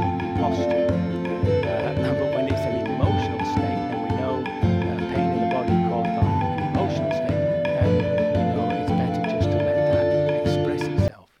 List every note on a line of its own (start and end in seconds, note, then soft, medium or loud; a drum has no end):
0.02 0.19 C4 soft
0.02 0.20 F4 soft
0.02 0.20 A4 soft
0.02 0.39 G5 loud
0.02 bodhran medium
0.19 0.37 A3 soft
0.19 0.37 C4 medium
0.19 0.37 F4 medium
0.19 0.37 A4 medium
0.19 bodhran medium
0.36 0.57 F3 medium
0.36 0.56 A3 soft
0.36 0.57 C4 medium
0.36 0.57 F4 medium
0.36 0.57 A4 medium
0.36 0.50 F5 medium
0.36 bodhran medium
0.49 0.57 E5 medium
0.55 0.74 A3 medium
0.55 0.74 C4 medium
0.55 0.91 D5 medium
0.55 bodhran soft
0.59 0.75 F4 medium
0.59 0.73 A4 medium
0.71 0.91 A4 soft
0.71 bodhran medium
0.76 0.91 C4 soft
0.76 0.91 F4 soft
0.89 1.10 F3 medium
0.89 1.11 A3 medium
0.89 1.11 C4 medium
0.89 1.11 F4 medium
0.89 1.43 C5 medium
0.89 bodhran medium
0.93 1.09 A4 medium
1.10 1.27 C4 soft
1.10 1.28 F4 soft
1.10 1.27 A4 medium
1.25 1.44 A3 medium
1.25 1.43 C4 medium
1.25 bodhran medium
1.29 1.45 F4 soft
1.29 1.44 A4 medium
1.43 1.63 D3 medium
1.43 1.63 C4 medium
1.43 1.63 F#4 medium
1.43 1.62 A4 medium
1.43 1.62 B4 loud
1.43 bodhran medium
1.63 1.81 C4 soft
1.63 1.81 F#4 soft
1.63 1.80 A4 medium
1.63 1.82 D5 medium
1.63 bodhran medium
1.80 1.97 D3 medium
1.80 1.98 C4 medium
1.80 1.98 F#4 medium
1.80 1.97 C5 medium
1.80 bodhran medium
1.84 1.97 A4 medium
1.96 2.15 F#4 medium
1.96 2.16 A4 medium
1.96 2.32 D5 loud
1.96 bodhran medium
2.00 2.13 D3 soft
2.00 2.14 C4 medium
2.15 2.32 D3 medium
2.15 2.33 C4 medium
2.15 2.33 F#4 medium
2.15 2.31 A4 medium
2.15 bodhran soft
2.32 2.49 C4 soft
2.32 2.50 F#4 soft
2.32 2.50 A4 medium
2.32 2.49 E5 medium
2.32 bodhran soft
2.49 2.69 D3 medium
2.49 2.69 C4 medium
2.49 2.70 F#4 medium
2.49 2.69 A4 medium
2.49 2.83 E5 medium
2.49 bodhran medium
2.70 2.86 C4 soft
2.70 2.86 F#4 medium
2.70 2.87 A4 medium
2.85 3.02 D3 soft
2.85 3.03 C4 medium
2.85 3.04 F#4 medium
2.85 3.04 A4 soft
2.85 3.03 G5 medium
2.85 bodhran medium
3.03 3.22 G3 medium
3.03 3.23 B3 medium
3.03 3.23 D4 medium
3.03 3.22 A4 medium
3.03 3.41 G5 loud
3.03 bodhran medium
3.22 3.40 B3 soft
3.22 3.40 D4 soft
3.22 3.40 A4 medium
3.22 bodhran medium
3.39 3.56 G3 medium
3.39 3.56 B3 medium
3.39 3.57 D4 medium
3.39 3.55 A4 medium
3.39 3.59 A5 medium
3.39 bodhran medium
3.56 3.74 G3 medium
3.56 3.75 B3 medium
3.56 3.74 D4 medium
3.56 3.75 A4 medium
3.56 3.94 F5 medium
3.56 bodhran medium
3.75 3.92 G3 medium
3.75 3.93 B3 medium
3.75 3.93 D4 medium
3.75 3.92 A4 medium
3.92 4.09 B3 soft
3.92 4.09 D4 soft
3.92 4.10 A4 medium
3.92 4.11 G5 medium
3.92 bodhran soft
4.09 4.29 G3 medium
4.09 4.28 B3 medium
4.09 4.28 D4 medium
4.09 4.26 A4 medium
4.09 4.47 A5 medium
4.09 bodhran medium
4.27 4.44 B3 soft
4.27 4.43 D4 soft
4.27 4.45 A4 soft
4.44 4.61 G3 medium
4.44 4.63 B3 medium
4.44 4.62 D4 soft
4.44 4.61 A4 medium
4.44 4.64 G5 medium
4.44 bodhran medium
4.61 4.81 F3 medium
4.61 4.81 A3 medium
4.61 4.81 C4 medium
4.61 4.82 F4 medium
4.61 4.80 A4 medium
4.61 4.82 C5 medium
4.61 bodhran medium
4.81 4.98 C4 soft
4.81 4.99 F4 soft
4.81 4.99 A4 soft
4.81 bodhran medium
4.98 5.14 A3 medium
4.98 5.14 C4 medium
4.98 5.14 F4 medium
4.98 5.13 A4 medium
4.98 bodhran medium
5.15 5.35 F3 medium
5.15 5.32 A3 medium
5.15 5.34 C4 medium
5.15 5.34 F4 medium
5.15 5.34 A4 medium
5.15 5.33 F5 loud
5.15 bodhran medium
5.34 5.51 A3 medium
5.34 5.52 C4 medium
5.34 5.52 F4 medium
5.34 5.50 A4 medium
5.34 5.71 F5 medium
5.34 bodhran soft
5.51 5.69 C4 soft
5.51 5.69 F4 soft
5.51 5.68 A4 soft
5.51 bodhran medium
5.68 5.88 F3 medium
5.68 5.88 A3 medium
5.68 5.89 C4 medium
5.68 5.88 F4 medium
5.68 5.88 A4 medium
5.68 5.89 G5 medium
5.68 bodhran medium
5.87 6.05 C4 soft
5.87 6.06 F4 soft
5.87 6.06 A4 medium
5.87 6.22 F5 medium
6.05 6.22 A3 medium
6.05 6.23 C4 soft
6.05 6.23 F4 medium
6.05 6.23 A4 medium
6.05 bodhran medium
6.22 6.41 D3 medium
6.22 6.41 E3 medium
6.22 6.42 G3 medium
6.22 6.42 B3 medium
6.22 6.40 B4 medium
6.22 6.42 A5 loud
6.22 bodhran medium
6.41 6.58 G3 soft
6.41 6.59 B3 medium
6.41 6.58 B4 medium
6.41 6.58 G5 medium
6.41 bodhran soft
6.58 6.75 D3 soft
6.58 6.76 G3 medium
6.58 6.75 B3 medium
6.58 6.75 B4 medium
6.58 6.77 G5 medium
6.58 bodhran medium
6.75 6.94 D3 medium
6.75 6.95 E3 medium
6.75 6.95 G3 medium
6.75 6.95 B3 medium
6.75 6.95 B4 medium
6.75 6.89 F5 loud
6.75 bodhran medium
6.87 6.96 D5 medium
6.94 7.12 D3 medium
6.94 7.12 G3 medium
6.94 7.10 B3 medium
6.94 7.10 B4 medium
6.94 7.31 E5 loud
6.94 bodhran soft
7.11 7.29 G3 soft
7.11 7.28 B3 soft
7.11 7.28 B4 medium
7.11 bodhran medium
7.28 7.48 D3 medium
7.28 7.47 E3 medium
7.28 7.48 G3 medium
7.28 7.48 B3 medium
7.28 7.47 B4 medium
7.28 7.84 D5 medium
7.28 bodhran medium
7.49 7.64 G3 soft
7.49 7.66 B3 soft
7.49 7.65 B4 soft
7.65 7.81 D3 medium
7.65 7.82 G3 medium
7.65 7.83 B3 medium
7.65 7.83 B4 medium
7.65 bodhran medium
7.81 8.01 B2 medium
7.81 8.01 F3 medium
7.81 8.01 A3 medium
7.81 8.01 D4 medium
7.81 8.02 A4 medium
7.81 8.01 B4 loud
7.81 8.01 B4 medium
7.81 bodhran medium
8.00 8.18 A4 medium
8.00 8.18 B4 soft
8.00 8.38 D5 medium
8.00 bodhran medium
8.04 8.16 A3 soft
8.04 8.17 D4 soft
8.17 8.34 A3 medium
8.17 8.34 D4 medium
8.17 8.34 A4 medium
8.17 8.33 B4 medium
8.17 bodhran medium
8.34 8.54 B2 medium
8.34 8.54 F3 medium
8.34 8.53 A3 medium
8.34 8.54 D4 medium
8.34 8.53 A4 medium
8.34 8.53 B4 medium
8.34 8.54 F5 medium
8.34 bodhran medium
8.54 8.71 A3 medium
8.54 8.71 D4 medium
8.54 8.70 A4 medium
8.54 8.70 B4 medium
8.54 8.86 F5 medium
8.54 bodhran soft
8.70 8.87 A3 soft
8.70 8.88 D4 soft
8.70 8.88 A4 soft
8.70 8.87 B4 medium
8.70 bodhran medium
8.88 9.06 B2 medium
8.88 9.06 F3 medium
8.88 9.07 A3 medium
8.88 9.07 D4 medium
8.88 9.06 A4 medium
8.88 9.06 B4 medium
8.88 9.05 G5 medium
8.88 bodhran medium
9.07 9.23 A3 soft
9.07 9.24 D4 soft
9.07 9.24 A4 medium
9.07 9.23 B4 medium
9.07 9.27 F5 medium
9.24 9.40 A3 medium
9.24 9.40 D4 soft
9.24 9.41 A4 medium
9.24 9.42 B4 medium
9.24 9.44 E5 medium
9.24 bodhran medium
9.40 9.59 D3 medium
9.40 9.59 D4 medium
9.40 9.58 F4 medium
9.40 9.57 A4 medium
9.40 10.66 D5 loud
9.40 bodhran medium
9.58 9.74 D4 soft
9.58 9.75 F4 soft
9.58 9.75 A4 soft
9.58 bodhran soft
9.74 9.92 D3 medium
9.74 9.91 D4 medium
9.74 9.91 F4 medium
9.74 9.90 A4 medium
9.91 10.09 D3 medium
9.91 10.10 D4 medium
9.91 10.11 F4 medium
9.91 10.11 A4 medium
9.91 bodhran medium
10.11 10.28 D3 medium
10.11 10.28 D4 medium
10.11 10.27 F4 medium
10.11 10.25 A4 medium
10.11 bodhran soft
10.26 10.43 D4 soft
10.26 10.44 F4 soft
10.26 10.44 A4 medium
10.26 bodhran medium
10.43 10.63 D3 medium
10.43 10.64 D4 medium
10.43 10.64 F4 medium
10.43 10.63 A4 medium
10.43 bodhran medium
10.64 10.79 D4 medium
10.64 10.80 F4 soft
10.64 10.81 A4 medium
10.80 10.97 D3 medium
10.80 10.98 D4 medium
10.80 10.98 F4 medium
10.80 10.99 A4 medium
10.80 bodhran medium
10.98 11.08 G2 medium
10.98 11.08 D3 medium
10.98 11.08 G3 medium
10.98 11.08 B3 medium
10.98 11.08 D4 medium
10.98 11.08 G4 medium
10.98 11.08 D5 loud
10.98 bodhran medium